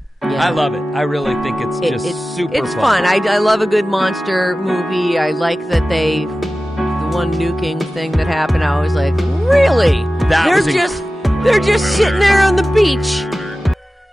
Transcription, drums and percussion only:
5.73 kick, closed hi-hat
6.43 snare, closed hi-hat
7.12 closed hi-hat
7.33 snare
7.80 snare, closed hi-hat
8.14 kick
8.49 kick, closed hi-hat
9.19 snare, closed hi-hat
9.52 closed hi-hat
9.87 kick, closed hi-hat
10.20 kick, closed hi-hat
10.56 snare, closed hi-hat
10.91 snare
11.25 kick, closed hi-hat
11.94 snare, closed hi-hat
12.64 closed hi-hat
12.84 snare
13.32 snare, closed hi-hat
13.65 kick

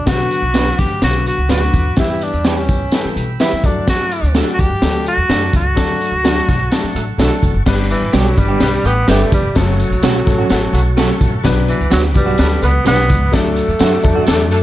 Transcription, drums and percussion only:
0.07 kick, snare, closed hi-hat, tambourine
0.31 closed hi-hat, tambourine
0.54 snare, closed hi-hat, tambourine
0.78 kick, snare, closed hi-hat, tambourine
1.02 snare, closed hi-hat, tambourine
1.27 closed hi-hat, tambourine
1.49 snare, closed hi-hat, tambourine
1.61 closed hi-hat
1.74 kick, closed hi-hat, tambourine
1.96 kick, snare, closed hi-hat, tambourine
2.21 closed hi-hat, tambourine
2.34 closed hi-hat
2.44 snare, closed hi-hat, tambourine
2.68 kick, closed hi-hat, tambourine
2.92 snare, closed hi-hat, tambourine
3.17 closed hi-hat, tambourine
3.40 snare, closed hi-hat, tambourine
3.64 kick, closed hi-hat, tambourine
3.87 kick, snare, closed hi-hat, tambourine
4.11 closed hi-hat, tambourine
4.24 closed hi-hat
4.35 snare, closed hi-hat, tambourine
4.59 kick, closed hi-hat, tambourine
4.82 snare, closed hi-hat, tambourine
5.06 closed hi-hat, tambourine
5.29 snare, closed hi-hat, tambourine
5.53 kick, closed hi-hat, tambourine
5.77 kick, snare, closed hi-hat, tambourine
6.01 closed hi-hat, tambourine
6.25 snare, closed hi-hat, tambourine
6.48 kick, snare, closed hi-hat, tambourine
6.72 snare, closed hi-hat, tambourine
6.96 closed hi-hat, tambourine
7.19 snare, closed hi-hat, tambourine
7.43 kick, closed hi-hat, tambourine
7.66 kick, snare, crash, tambourine
7.90 closed hi-hat, tambourine
8.13 snare, closed hi-hat, tambourine
8.37 kick, closed hi-hat, tambourine
8.60 snare, closed hi-hat, tambourine
8.85 closed hi-hat, tambourine
9.08 snare, closed hi-hat, tambourine
9.20 closed hi-hat
9.32 kick, closed hi-hat, tambourine
9.55 kick, snare, closed hi-hat, tambourine
9.80 closed hi-hat, tambourine
9.92 closed hi-hat
10.03 snare, closed hi-hat, tambourine
10.26 kick, snare, closed hi-hat, tambourine
10.49 snare, closed hi-hat, tambourine
10.74 closed hi-hat, tambourine
10.97 snare, closed hi-hat, tambourine
11.09 closed hi-hat
11.21 kick, closed hi-hat, tambourine
11.45 kick, snare, closed hi-hat, tambourine
11.68 closed hi-hat, tambourine
11.81 closed hi-hat
11.91 snare, closed hi-hat, tambourine
12.14 kick, closed hi-hat, tambourine
12.38 snare, closed hi-hat, tambourine
12.63 closed hi-hat, tambourine
12.86 snare, closed hi-hat, tambourine
13.10 kick, closed hi-hat, tambourine
13.33 kick, snare, closed hi-hat, tambourine
13.56 closed hi-hat, tambourine
13.70 closed hi-hat
13.79 snare, closed hi-hat, tambourine
14.03 kick, closed hi-hat, tambourine
14.27 snare, closed hi-hat, tambourine
14.51 closed hi-hat, tambourine

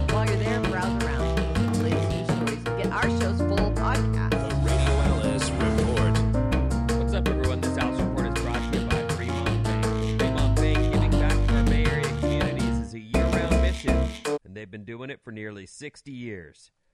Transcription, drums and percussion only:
0.08 high conga, low conga, high timbale, short guiro, claves, maracas
0.27 high bongo, high conga, high timbale, long guiro, maracas
0.45 high conga, maracas
0.64 high bongo, low bongo, high conga, high timbale, low timbale, short guiro, claves, maracas
0.82 high bongo, short guiro, maracas
1.00 high bongo, high conga, high timbale, long guiro, maracas
1.19 high bongo, high conga, maracas
1.37 high bongo, high conga, high timbale, low timbale, short guiro, claves, maracas
1.55 high bongo, high conga, high timbale, short guiro, maracas
1.68 high bongo
1.74 high conga, long guiro, maracas
1.80 high bongo
1.92 low bongo, low conga, high timbale, claves, maracas
2.04 low bongo
2.10 low conga, short guiro, maracas
2.29 low conga, low timbale, short guiro, maracas
2.41 low bongo
2.47 high bongo, high conga, high timbale, claves, maracas
2.66 high bongo, high conga, high timbale, maracas
2.84 high bongo, high conga, low timbale, maracas
3.02 high conga, low conga, high timbale, claves, maracas
3.20 high bongo, high conga, high timbale, maracas
3.39 high conga, maracas
3.58 high bongo, low bongo, high conga, high timbale, low timbale, claves, maracas
3.76 high bongo, maracas
3.95 high bongo, high conga, high timbale, maracas
4.13 high bongo, high conga, maracas
4.32 high bongo, high conga, high timbale, low timbale, claves, maracas
4.50 high conga, high timbale, maracas
4.68 high bongo, high conga, maracas
4.86 high conga, high timbale, claves, maracas
5.05 high bongo, low bongo, high conga, low timbale, maracas
5.23 high bongo, high conga, maracas
5.41 high bongo, high conga, high timbale, claves, maracas
5.60 high bongo, high conga, high timbale, maracas
5.78 high bongo, high conga, low timbale, maracas
5.97 high conga, low conga, high timbale, claves, maracas
6.15 high bongo, high conga, low conga, high timbale, maracas
6.33 high conga, maracas
6.52 high bongo, low bongo, high conga, high timbale, low timbale, claves, maracas
6.71 high bongo, high conga, maracas
6.89 high bongo, high conga, high timbale, maracas
7.08 high bongo, high conga, maracas
7.26 high bongo, high conga, high timbale, low timbale, claves, maracas
7.44 high conga, high timbale, maracas
7.63 high bongo, high conga, maracas
7.81 high conga, high timbale, claves, maracas
7.99 high bongo, low bongo, high conga, low timbale, maracas
8.18 high bongo, high conga, maracas
8.36 high bongo, high conga, high timbale, long guiro, claves, maracas
8.54 high bongo, high conga, high timbale, maracas
8.73 high bongo, high conga, low timbale, short guiro, maracas
8.91 high conga, low conga, high timbale, short guiro, claves, maracas
9.09 high bongo, high conga, low conga, high timbale, long guiro, maracas
9.28 high conga, maracas
9.46 high bongo, low bongo, high conga, high timbale, low timbale, short guiro, claves, maracas
9.64 high bongo, short guiro, maracas
9.83 high bongo, high conga, high timbale, long guiro, maracas
10.02 high bongo, high conga, maracas
10.19 high bongo, high conga, high timbale, low timbale, short guiro, claves, maracas
10.38 high conga, high timbale, short guiro, maracas
10.56 high bongo, high conga, long guiro, maracas
10.75 high conga, high timbale, claves, maracas
10.93 high bongo, low bongo, high conga, low timbale, short guiro, maracas
11.12 high bongo, high conga, short guiro, maracas
11.30 high bongo, high conga, high timbale, long guiro, claves, maracas
11.48 high bongo, high conga, high timbale, maracas
11.67 high bongo, high conga, low timbale, short guiro, maracas
11.85 high conga, low conga, high timbale, short guiro, claves, maracas
12.04 high bongo, high conga, high timbale, long guiro, maracas
12.22 high conga, maracas
12.40 high bongo, low bongo, high conga, high timbale, low timbale, short guiro, claves, maracas
12.59 high bongo, high conga, short guiro, maracas
13.14 low bongo, high conga, high timbale, long guiro, claves, maracas
13.32 low bongo, high conga, high timbale, claves, maracas
13.51 low bongo, high conga, high timbale, long guiro, claves, maracas
13.88 low bongo, high conga, high timbale, long guiro, claves, maracas
14.25 high bongo, high conga, high timbale, long guiro, claves, maracas

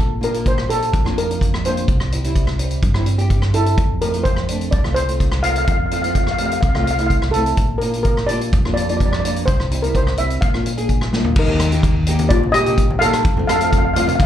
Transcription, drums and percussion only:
0.23 closed hi-hat
0.34 closed hi-hat
0.46 kick, closed hi-hat
0.58 cross-stick
0.70 closed hi-hat
0.82 closed hi-hat
0.93 kick, closed hi-hat
1.06 cross-stick
1.18 closed hi-hat
1.31 closed hi-hat
1.41 kick, closed hi-hat
1.54 cross-stick
1.65 closed hi-hat
1.77 closed hi-hat
1.88 kick, closed hi-hat
2.00 cross-stick
2.12 closed hi-hat
2.24 closed hi-hat
2.35 kick, closed hi-hat
2.47 cross-stick
2.59 closed hi-hat
2.71 closed hi-hat
2.83 kick, closed hi-hat
2.94 cross-stick
3.06 closed hi-hat
3.19 closed hi-hat
3.30 kick, closed hi-hat
3.42 cross-stick
3.54 closed hi-hat
3.66 closed hi-hat
3.78 kick, closed hi-hat
4.01 closed hi-hat
4.14 closed hi-hat
4.25 kick, closed hi-hat
4.36 cross-stick
4.48 closed hi-hat
4.61 closed hi-hat
4.72 kick, closed hi-hat
4.84 cross-stick
4.96 closed hi-hat
5.09 closed hi-hat
5.20 kick, closed hi-hat
5.32 cross-stick
5.43 closed hi-hat
5.56 closed hi-hat
5.67 kick, closed hi-hat
5.91 closed hi-hat
6.04 closed hi-hat
6.15 kick, closed hi-hat
6.27 cross-stick
6.38 closed hi-hat
6.51 closed hi-hat
6.62 kick, closed hi-hat
6.75 cross-stick
6.87 closed hi-hat
6.99 closed hi-hat
7.10 kick, closed hi-hat
7.22 cross-stick
7.34 closed hi-hat
7.46 closed hi-hat
7.57 kick, closed hi-hat
7.81 closed hi-hat
7.93 closed hi-hat
8.04 kick, closed hi-hat
8.17 cross-stick
8.29 closed hi-hat
8.41 closed hi-hat
8.53 kick, closed hi-hat
8.65 cross-stick
8.77 closed hi-hat
8.89 closed hi-hat
9.00 kick, closed hi-hat
9.13 cross-stick
9.25 closed hi-hat
9.36 closed hi-hat
9.48 kick, closed hi-hat
9.60 cross-stick
9.71 closed hi-hat
9.84 closed hi-hat
9.95 kick, closed hi-hat
10.07 cross-stick
10.17 closed hi-hat
10.30 closed hi-hat
10.42 kick, closed hi-hat
10.54 cross-stick
10.66 closed hi-hat
10.78 closed hi-hat
10.89 kick, closed hi-hat
11.01 cross-stick
11.13 snare
11.24 floor tom
11.36 kick, crash
11.49 high conga
11.60 cross-stick, closed hi-hat
11.72 closed hi-hat
11.83 kick, closed hi-hat
12.06 closed hi-hat
12.19 closed hi-hat, high conga
12.30 kick, closed hi-hat
12.43 high conga
12.54 cross-stick, closed hi-hat
12.66 closed hi-hat, high conga
12.78 kick, closed hi-hat
12.90 low conga
13.01 closed hi-hat, low conga
13.13 cross-stick, closed hi-hat
13.25 kick, closed hi-hat
13.37 high conga
13.49 cross-stick, closed hi-hat
13.61 closed hi-hat
13.73 kick, closed hi-hat
13.96 closed hi-hat, low conga
14.08 closed hi-hat, high conga
14.20 kick, closed hi-hat

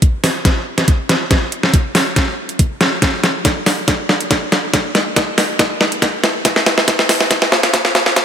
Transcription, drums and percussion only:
0.02 kick, closed hi-hat
0.24 snare, open hi-hat
0.45 kick, snare, closed hi-hat
0.78 snare, closed hi-hat
0.88 kick, closed hi-hat
1.09 snare, closed hi-hat
1.31 kick, snare, closed hi-hat
1.52 closed hi-hat
1.63 snare
1.74 kick, closed hi-hat
1.95 snare, open hi-hat
2.16 kick, snare, closed hi-hat
2.49 closed hi-hat
2.59 kick, closed hi-hat
2.81 snare, closed hi-hat
3.02 kick, snare, closed hi-hat
3.24 snare, closed hi-hat
3.45 kick, snare, closed hi-hat
3.66 snare, open hi-hat
3.88 kick, snare, closed hi-hat
4.09 snare
4.21 closed hi-hat
4.31 kick, snare, closed hi-hat
4.52 snare, closed hi-hat
4.74 kick, snare, closed hi-hat
4.95 snare, closed hi-hat
5.16 kick, snare, closed hi-hat
5.38 snare, open hi-hat
5.59 kick, snare, closed hi-hat
5.81 snare
5.92 closed hi-hat
6.02 kick, snare, closed hi-hat
6.24 snare, closed hi-hat
6.45 kick, snare, closed hi-hat
6.56 snare
6.66 snare, closed hi-hat
6.78 snare
6.88 kick, snare, closed hi-hat
6.99 snare
7.09 snare, open hi-hat
7.21 snare
7.31 kick, snare, closed hi-hat
7.42 snare
7.52 snare
7.63 snare, closed hi-hat
7.74 kick, snare, closed hi-hat
7.85 snare
7.95 snare, closed hi-hat
8.06 snare
8.16 kick, snare, closed hi-hat

